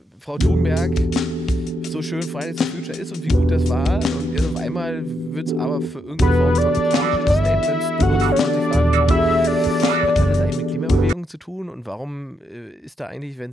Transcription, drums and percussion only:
0.41 kick medium
0.41 closed hi-hat medium
0.77 closed hi-hat soft
0.96 kick medium
0.96 closed hi-hat soft
1.12 snare medium
1.12 closed hi-hat medium
1.48 kick medium
1.48 closed hi-hat medium
1.67 closed hi-hat soft
1.84 closed hi-hat medium
2.04 closed hi-hat soft
2.22 closed hi-hat medium
2.41 closed hi-hat soft
2.58 snare medium
2.58 closed hi-hat medium
2.94 closed hi-hat medium
3.14 closed hi-hat soft
3.30 kick medium
3.30 closed hi-hat medium
3.66 closed hi-hat soft
3.85 kick medium
3.85 closed hi-hat soft
4.01 snare medium
4.01 closed hi-hat medium
4.20 closed hi-hat soft
4.38 kick medium
4.38 snare soft
4.38 closed hi-hat medium
4.56 closed hi-hat soft
6.19 kick medium
6.19 closed hi-hat medium
6.55 closed hi-hat medium
6.75 closed hi-hat soft
6.91 snare medium
6.91 closed hi-hat medium
7.27 kick medium
7.27 closed hi-hat medium
7.45 closed hi-hat soft
7.63 closed hi-hat medium
8.00 kick medium
8.00 closed hi-hat medium
8.20 closed hi-hat soft
8.36 snare loud
8.36 closed hi-hat medium
8.73 closed hi-hat medium
8.93 closed hi-hat soft
9.08 kick medium
9.08 closed hi-hat medium
9.44 closed hi-hat medium
9.64 closed hi-hat soft
9.80 snare medium
9.80 closed hi-hat medium
10.16 kick medium
10.16 closed hi-hat medium
10.34 closed hi-hat soft
10.52 closed hi-hat medium
10.89 kick medium
10.89 closed hi-hat medium
11.09 closed hi-hat soft

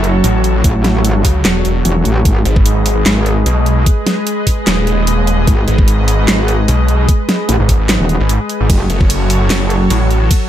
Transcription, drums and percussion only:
0.04 closed hi-hat medium
0.24 closed hi-hat medium
0.44 closed hi-hat medium
0.64 kick loud
0.64 closed hi-hat medium
0.84 snare medium
0.84 closed hi-hat medium
1.05 closed hi-hat medium
1.25 kick medium
1.25 open hi-hat loud
1.45 snare loud
1.45 clap medium
1.45 closed hi-hat medium
1.65 closed hi-hat medium
1.85 closed hi-hat medium
2.05 closed hi-hat medium
2.25 kick loud
2.25 closed hi-hat medium
2.45 closed hi-hat medium
2.56 kick loud
2.66 closed hi-hat medium
2.86 open hi-hat medium
3.06 snare loud
3.06 clap medium
3.06 closed hi-hat medium
3.26 closed hi-hat medium
3.46 closed hi-hat medium
3.66 closed hi-hat medium
3.86 kick loud
3.86 closed hi-hat medium
4.07 snare medium
4.07 closed hi-hat medium
4.27 closed hi-hat medium
4.47 kick medium
4.47 open hi-hat medium
4.67 snare loud
4.67 clap medium
4.67 closed hi-hat medium
4.87 closed hi-hat medium
5.07 closed hi-hat medium
5.27 closed hi-hat medium
5.47 kick loud
5.47 closed hi-hat medium
5.68 closed hi-hat medium
5.78 kick loud
5.88 closed hi-hat medium
6.08 open hi-hat medium
6.28 snare loud
6.28 clap medium
6.28 closed hi-hat medium
6.48 closed hi-hat medium
6.68 closed hi-hat medium
6.88 closed hi-hat medium
7.08 kick loud
7.08 closed hi-hat medium
7.29 snare medium
7.29 closed hi-hat soft
7.49 closed hi-hat medium
7.69 kick medium
7.69 open hi-hat medium
7.89 snare loud
7.89 clap medium
7.89 closed hi-hat medium
8.09 closed hi-hat medium
8.29 closed hi-hat medium
8.49 closed hi-hat medium
8.70 kick loud
8.70 closed hi-hat medium
8.70 ride medium
8.90 closed hi-hat medium
9.01 kick loud
9.10 closed hi-hat medium
9.10 ride soft
9.30 open hi-hat medium
9.50 snare loud
9.50 clap medium
9.50 closed hi-hat medium
9.50 ride medium
9.70 closed hi-hat medium
9.90 closed hi-hat medium
9.90 ride soft
10.11 closed hi-hat medium
10.31 kick loud
10.31 closed hi-hat medium
10.31 ride medium

